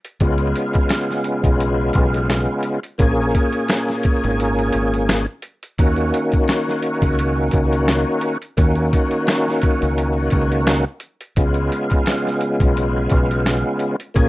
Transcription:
0.05 closed hi-hat medium
0.20 0.53 C#2 loud
0.20 2.79 C#3 medium
0.20 2.79 G#3 medium
0.20 2.80 B3 medium
0.20 2.80 F4 loud
0.20 kick loud
0.20 closed hi-hat medium
0.38 closed hi-hat soft
0.56 closed hi-hat medium
0.73 kick medium
0.73 closed hi-hat soft
0.89 snare loud
0.89 closed hi-hat medium
1.10 snare soft
1.24 closed hi-hat medium
1.44 1.91 B1 medium
1.44 kick medium
1.44 closed hi-hat medium
1.60 closed hi-hat medium
1.93 2.46 B1 loud
1.93 kick medium
1.93 closed hi-hat medium
2.14 closed hi-hat medium
2.30 snare loud
2.30 closed hi-hat medium
2.63 closed hi-hat medium
2.83 closed hi-hat medium
2.98 3.32 A#1 loud
2.98 5.26 A#2 medium
2.98 5.26 A#3 medium
2.98 5.26 C#4 medium
2.98 5.26 G#4 loud
2.98 kick loud
2.98 closed hi-hat medium
3.35 kick medium
3.35 closed hi-hat medium
3.53 closed hi-hat soft
3.68 snare loud
3.68 closed hi-hat medium
3.88 snare soft
3.88 closed hi-hat soft
4.03 kick loud
4.03 closed hi-hat medium
4.24 4.70 G#1 medium
4.24 closed hi-hat soft
4.40 closed hi-hat medium
4.59 closed hi-hat soft
4.73 5.25 G#1 medium
4.73 closed hi-hat medium
4.94 closed hi-hat medium
5.09 snare loud
5.09 closed hi-hat loud
5.42 closed hi-hat medium
5.63 closed hi-hat medium
5.78 6.11 D#2 loud
5.78 8.37 D#3 medium
5.78 8.38 A#3 medium
5.78 8.38 C#4 medium
5.78 8.38 F#4 loud
5.78 kick loud
5.78 closed hi-hat medium
5.96 closed hi-hat soft
6.14 closed hi-hat medium
6.32 kick medium
6.32 closed hi-hat soft
6.48 snare loud
6.48 closed hi-hat medium
6.69 snare soft
6.83 closed hi-hat medium
7.02 7.49 C#2 loud
7.02 kick loud
7.02 closed hi-hat soft
7.19 closed hi-hat medium
7.51 8.04 C#2 medium
7.51 kick loud
7.51 closed hi-hat medium
7.73 closed hi-hat medium
7.88 snare loud
7.88 closed hi-hat medium
8.21 closed hi-hat medium
8.42 closed hi-hat medium
8.57 8.90 D#2 loud
8.57 10.84 D#3 loud
8.57 10.84 A#3 medium
8.57 10.85 C#4 medium
8.57 10.85 F#4 loud
8.57 kick loud
8.57 closed hi-hat medium
8.75 closed hi-hat soft
8.93 kick medium
8.93 closed hi-hat medium
9.11 closed hi-hat soft
9.27 snare loud
9.27 closed hi-hat medium
9.48 snare soft
9.62 kick loud
9.62 closed hi-hat medium
9.82 10.29 C#2 medium
9.82 closed hi-hat soft
9.98 closed hi-hat medium
10.30 10.83 C#2 medium
10.30 kick medium
10.30 closed hi-hat medium
10.52 closed hi-hat medium
10.67 snare loud
10.67 closed hi-hat medium
11.00 closed hi-hat medium
11.21 closed hi-hat medium
11.36 11.69 C#2 loud
11.36 13.96 C#3 medium
11.36 13.96 G#3 medium
11.36 13.96 B3 medium
11.36 13.96 F4 loud
11.36 kick loud
11.36 closed hi-hat medium
11.54 closed hi-hat soft
11.72 closed hi-hat medium
11.90 kick loud
11.90 closed hi-hat soft
12.06 snare loud
12.06 closed hi-hat medium
12.27 snare soft
12.41 closed hi-hat medium
12.60 13.07 B1 medium
12.60 kick medium
12.60 closed hi-hat medium
12.77 closed hi-hat medium
13.10 13.62 B1 loud
13.10 kick loud
13.10 closed hi-hat medium
13.31 closed hi-hat medium
13.46 snare loud
13.46 closed hi-hat loud
13.79 closed hi-hat medium
14.00 closed hi-hat medium
14.14 14.28 A#1 loud
14.14 14.28 A#2 medium
14.14 14.28 A#3 medium
14.14 14.28 C#4 medium
14.14 14.28 G#4 loud
14.14 kick loud
14.14 closed hi-hat medium

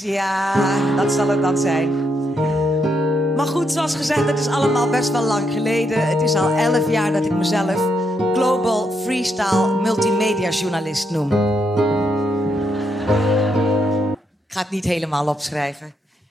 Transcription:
0.55 2.36 C#3 soft
0.55 2.31 G#3 soft
0.55 1.01 C#4 soft
0.55 1.02 F4 soft
0.55 1.02 G#4 soft
1.02 2.32 C#4 soft
1.02 2.32 F4 soft
1.02 2.37 G#4 soft
2.37 4.11 D#3 soft
2.37 2.85 A#4 soft
2.83 4.12 C#4 soft
2.83 4.12 G4 soft
2.83 4.17 A#4 soft
4.16 5.90 D3 soft
4.16 4.61 G#4 soft
4.62 5.90 D4 soft
4.62 5.91 F4 soft
4.62 5.96 G#4 soft
5.96 6.85 D#3 soft
5.96 6.40 A#4 soft
6.41 7.69 D#4 soft
6.41 7.70 A#4 soft
6.86 7.30 D#3 soft
7.30 7.74 F3 soft
7.75 9.51 F#3 soft
7.75 8.19 A#4 soft
8.19 9.47 F#4 soft
8.19 9.48 A#4 soft
9.52 11.25 G3 soft
9.52 9.97 A#4 soft
9.98 11.26 G4 soft
9.98 11.26 A#4 soft
11.31 13.06 G#2 soft
11.31 11.76 G#4 soft
11.77 13.04 C#4 soft
11.77 13.09 D#4 soft
11.77 13.10 G#4 soft
13.07 14.15 G#2 soft
13.07 14.15 G#3 soft
13.07 13.52 C4 soft
13.07 13.53 D#4 soft
13.07 13.54 A#4 soft
13.54 14.15 C4 soft
13.54 14.15 D#4 soft
13.54 14.15 A#4 soft

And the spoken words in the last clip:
Ja, dat zal het dan zijn. Maar goed, zoals gezegd, het is allemaal best wel lang geleden. Het is al 11 jaar dat ik mezelf Global Freestyle Multimedia Journalist noem. Ik ga het niet helemaal opschrijven.